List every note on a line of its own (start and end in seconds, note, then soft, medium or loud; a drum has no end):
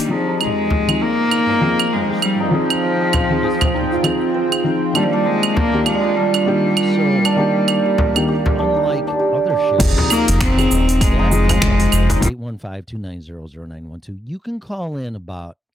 0.00 0.95 G4 medium
0.00 2.32 A#4 medium
0.00 0.16 D5 medium
0.04 0.83 F3 medium
0.04 0.12 G3 medium
0.10 0.40 F3 medium
0.10 4.91 F3 medium
0.10 0.84 C4 medium
0.10 4.91 C4 medium
0.10 0.28 D#4 medium
0.10 0.85 D#4 medium
0.10 4.91 F4 medium
0.10 0.85 G#4 medium
0.10 4.91 G5 medium
0.28 0.40 D#4 medium
0.40 1.03 G#3 medium
0.40 1.01 D#4 medium
0.40 claves medium
0.70 frame drum medium
0.88 1.04 F3 medium
0.88 1.04 C4 medium
0.88 1.04 D#4 medium
0.88 2.10 G#4 medium
0.88 1.05 G#4 medium
0.88 claves medium
1.01 1.94 A#3 loud
1.01 1.31 D#4 medium
1.31 1.49 D#4 medium
1.31 claves medium
1.49 2.40 D#4 medium
1.61 1.81 F3 medium
1.61 1.81 C4 medium
1.61 1.82 D#4 medium
1.61 1.82 G#4 medium
1.79 claves medium
1.93 2.22 G#3 medium
2.10 3.01 G#4 medium
2.22 2.36 G3 medium
2.22 claves medium
2.40 2.52 D#4 medium
2.51 3.26 F3 medium
2.51 4.31 F3 medium
2.51 3.26 C4 medium
2.51 3.74 D#4 medium
2.51 3.27 D#4 medium
2.51 3.28 G#4 medium
2.70 claves medium
2.83 4.04 D#5 medium
3.01 3.43 G#4 medium
3.13 4.34 C5 medium
3.13 frame drum medium
3.13 claves medium
3.30 3.46 F3 medium
3.30 3.46 C4 medium
3.30 3.47 D#4 medium
3.30 3.47 G#4 medium
3.44 5.80 G#4 medium
3.61 frame drum medium
3.61 claves medium
3.74 5.01 D#4 medium
3.92 7.28 F4 medium
4.03 4.61 F3 medium
4.03 4.61 C4 medium
4.03 4.62 D#4 medium
4.03 4.62 G#4 medium
4.03 5.01 D#5 medium
4.03 claves medium
4.34 6.98 C5 medium
4.52 claves medium
4.64 4.91 F3 medium
4.64 4.92 C4 medium
4.64 4.92 D#4 medium
4.64 4.92 G#4 medium
4.93 5.68 D#3 medium
4.93 8.55 D#3 medium
4.93 5.05 G3 medium
4.93 5.69 A#3 medium
4.93 8.55 A#3 medium
4.93 5.13 D4 medium
4.93 5.69 D4 medium
4.93 7.35 F4 medium
4.93 8.55 G4 medium
4.93 5.70 G4 medium
4.93 claves medium
5.03 5.13 F3 medium
5.11 5.26 G3 medium
5.11 5.25 D4 medium
5.25 5.57 G#3 medium
5.25 5.86 D4 medium
5.43 claves medium
5.56 5.85 A#3 loud
5.56 frame drum medium
5.73 5.89 D#3 medium
5.73 5.89 A#3 medium
5.73 5.89 D4 medium
5.73 6.94 G4 medium
5.73 5.90 G4 medium
5.86 6.17 G#3 medium
5.86 6.16 D4 medium
5.86 claves medium
6.16 8.59 G3 medium
6.16 6.34 D4 medium
6.34 7.25 D4 medium
6.34 claves medium
6.46 6.66 D#3 medium
6.46 6.66 A#3 medium
6.46 6.67 D4 medium
6.46 6.67 G4 medium
6.77 claves medium
6.95 7.85 G4 medium
7.25 7.37 D4 medium
7.25 claves medium
7.36 8.11 D#3 medium
7.36 8.11 A#3 medium
7.36 8.58 D4 medium
7.36 8.12 D4 medium
7.40 8.13 G4 loud
7.68 8.82 D5 medium
7.68 claves medium
7.86 8.28 G4 medium
7.98 10.81 A#4 medium
7.98 frame drum medium
8.15 8.31 D#3 medium
8.15 8.31 A#3 medium
8.15 8.32 D4 medium
8.15 8.32 G4 medium
8.15 claves medium
8.28 8.89 G4 medium
8.46 frame drum medium
8.59 8.82 D4 medium
8.76 9.13 D#4 medium
8.89 9.19 G4 medium
9.07 9.49 D4 medium
9.19 10.64 G4 medium
9.50 9.86 D4 medium
9.78 9.94 F1 loud
9.78 10.53 F3 medium
9.78 10.54 C4 medium
9.78 12.30 C4 medium
9.78 9.97 D#4 medium
9.78 10.54 D#4 medium
9.78 12.30 F4 medium
9.78 10.55 G#4 loud
9.78 12.30 C5 medium
9.78 12.20 D#5 medium
9.78 kick loud
9.78 open hi-hat medium
9.78 crash loud
9.78 cabasa soft
9.98 10.10 D#4 loud
9.98 frame drum medium
10.10 10.38 A#3 loud
10.10 10.71 D#4 medium
10.10 cabasa medium
10.10 claves medium
10.28 10.67 F1 loud
10.28 open hi-hat soft
10.28 cabasa soft
10.40 11.03 C4 loud
10.40 finger snap loud
10.40 kick loud
10.40 open hi-hat medium
10.40 cabasa soft
10.57 10.73 F3 medium
10.57 10.74 C4 medium
10.57 10.74 D#4 medium
10.57 11.79 G#4 medium
10.57 10.74 G#4 medium
10.57 cabasa soft
10.57 claves medium
10.71 11.21 D#1 medium
10.71 11.01 D#4 medium
10.71 cabasa medium
10.89 open hi-hat soft
10.89 cabasa soft
11.01 12.22 G#3 loud
11.01 11.19 D#4 medium
11.01 kick loud
11.01 open hi-hat medium
11.01 cabasa soft
11.01 claves medium
11.19 11.58 F1 medium
11.19 12.10 D#4 loud
11.31 11.51 F3 medium
11.31 11.51 C4 medium
11.31 11.52 D#4 medium
11.31 11.52 G#4 loud
11.31 cabasa medium
11.49 open hi-hat soft
11.49 frame drum medium
11.49 cabasa soft
11.49 claves medium
11.62 11.87 F1 loud
11.62 finger snap loud
11.62 kick loud
11.62 open hi-hat medium
11.62 cabasa soft
11.80 12.30 G#4 medium
11.80 open hi-hat soft
11.92 12.17 F1 medium
11.92 cabasa medium
11.92 claves medium
12.10 12.22 D#4 loud
12.10 open hi-hat soft
12.10 frame drum medium
12.10 cabasa soft
12.20 12.30 F1 loud
12.20 12.30 F3 loud
12.20 12.30 G3 loud
12.20 12.30 C4 medium
12.20 12.30 D#4 medium
12.20 kick loud
12.20 open hi-hat medium
12.20 cabasa soft
12.24 12.30 F4 loud